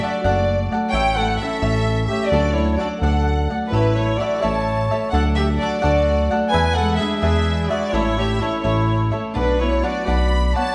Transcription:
Already playing: harp F#3 A3 B3
0.00 cavaquinho D4 A4 D5 F#5, harp D4, trumpet F#4, violin section D5
0.22 analog synth bass F#1, cavaquinho D4 A4 D5 F#5, trumpet F#4, violin section D5
0.71 harp A3, cavaquinho A4 D5 F#5
0.90 analog synth bass A1, cavaquinho E4, trumpet C#5, violin section G5
0.94 harp E3, cavaquinho A4 C#5 E5
1.15 trumpet A4, violin section F#5
1.19 harp A3
1.39 harp C#4, cavaquinho E4 A4 C#5, trumpet A4, violin section E5
1.43 cavaquinho E5
1.62 analog synth bass A1, cavaquinho E4 A4 C#5 E5
2.04 trumpet G4, violin section E5
2.11 harp A3, cavaquinho A4 C#5 E5
2.27 trumpet F#4, violin section D5
2.32 analog synth bass D2, harp F#3, cavaquinho D4 A4 D5 F#5
2.54 trumpet E4, violin section C#5
2.58 harp A3
2.76 harp D4, trumpet F#4, violin section D5
2.80 cavaquinho D4 A4 D5 F#5
2.98 analog synth bass D2, trumpet A4, violin section F#5
3.03 cavaquinho D4 A4 D5 F#5
3.50 harp A3, cavaquinho A4 D5 F#5
3.68 trumpet E4, violin section B4
3.72 analog synth bass A1, harp E3, violin section A3 E4 C#5, cavaquinho E4 A4 C#5 E5
3.95 harp A3, trumpet E4, violin section C#5
4.15 trumpet F#4, violin section D5
4.20 harp C#4, cavaquinho E4 A4 C#5 E5
4.39 trumpet C#5, cavaquinho C#5 E5, violin section A5
4.43 analog synth bass A1, cavaquinho E4 A4
4.91 harp A3, cavaquinho A4 C#5 E5
5.09 analog synth bass D2, trumpet A4, violin section F#5
5.13 harp F#3, violin section D4 A4 F#5, cavaquinho D4 A4 D5 F#5
5.35 trumpet G4, violin section E5
5.39 harp A3
5.57 cavaquinho D4, trumpet F#4, violin section D5
5.62 harp D4, cavaquinho A4 D5 F#5
5.78 trumpet F#4, violin section D5
5.82 analog synth bass D2, cavaquinho D4 A4 D5 F#5
6.31 harp A3, cavaquinho A4 D5 F#5
6.48 trumpet B4, violin section D5 G#5
6.52 analog synth bass E2, harp E3, cavaquinho D4 G#4 B4 E5, violin section E4 G#4
6.74 trumpet A4, violin section F#5
6.80 harp G#3
6.95 violin section E5
6.99 cavaquinho D4 G#4 B4 E5, harp D4, trumpet G#4
7.15 violin section E5
7.20 analog synth bass E2, cavaquinho D4 G#4 B4 E5, trumpet G#4
7.68 harp G#3, trumpet F#4, cavaquinho G#4 B4 E5, violin section D5
7.91 analog synth bass A1, harp E3, violin section A3 C#5, trumpet E4, cavaquinho E4 A4 C#5 E5
8.17 harp A3, trumpet G4, violin section E5
8.40 harp C#4, trumpet E4, cavaquinho E4 A4 C#5 E5, violin section C#5
8.61 analog synth bass A1, cavaquinho E4 A4 C#5 E5, trumpet E4, violin section C#5
9.11 harp A3, cavaquinho A4 C#5 E5
9.34 analog synth bass B1, harp F#3, violin section B3 F#4 B4 D5, cavaquinho D4 B4 D5 F#5, trumpet D4
9.59 harp B3, trumpet E4, violin section C#5
9.83 cavaquinho D4 B4 D5 F#5, harp D4, trumpet F#4, violin section D5
10.06 analog synth bass B1, cavaquinho D4 B4 D5 F#5, trumpet D5, violin section B5
10.55 harp B3, cavaquinho B4 D5 F#5, trumpet C#5, violin section A5

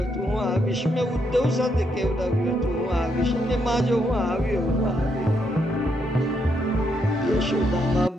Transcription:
Already playing: analog synth bass A1, synth drone A1, string machine C3 A3 B3, synth texture G4 G5
0.26 analog synth bass A1
0.56 analog synth bass A2
0.85 analog synth bass E3
1.15 analog synth bass A1
1.44 analog synth bass C3
1.74 analog synth bass E2
2.03 analog synth bass A1
2.32 analog synth bass A2
2.62 analog synth bass A1
2.91 analog synth bass C2
3.21 analog synth bass A1
3.50 analog synth bass A1
3.80 analog synth bass C3
4.09 analog synth bass A1
4.38 analog synth bass A1
4.68 analog synth bass A1, string machine D4, synth texture D5
4.97 analog synth bass A1
5.26 analog synth bass A2
5.56 analog synth bass E3
5.85 analog synth bass A1
6.15 analog synth bass C3
6.44 analog synth bass E2
6.74 analog synth bass A1
7.03 analog synth bass A2
7.33 analog synth bass A1
7.62 analog synth bass C2
7.91 analog synth bass A1

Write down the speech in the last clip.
હતું, હું આવીશ. મેં ઉદ્ધવ સાથે કેવડાવ્યું હતું, હું આવીશ. અને માં જો હું આવ્યો હું આવ્યો. યશોદામાં